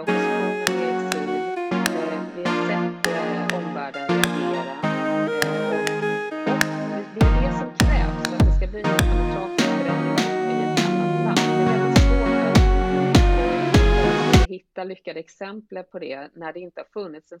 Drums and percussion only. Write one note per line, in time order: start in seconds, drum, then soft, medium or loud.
0.67 finger snap medium
1.12 finger snap medium
1.86 finger snap loud
3.04 finger snap medium
3.50 finger snap medium
4.24 finger snap loud
5.42 finger snap medium
5.87 finger snap medium
6.61 finger snap loud
7.21 kick loud
7.80 finger snap loud
7.80 kick loud
8.25 finger snap medium
8.40 kick loud
8.99 finger snap loud
8.99 kick loud
9.58 snare medium
10.18 snare medium
10.77 snare medium
11.37 snare medium
11.96 kick loud
11.96 snare medium
12.55 kick loud
12.55 snare medium
13.15 kick loud
13.15 snare medium
13.74 kick loud
13.74 snare medium
14.33 kick loud
14.33 snare medium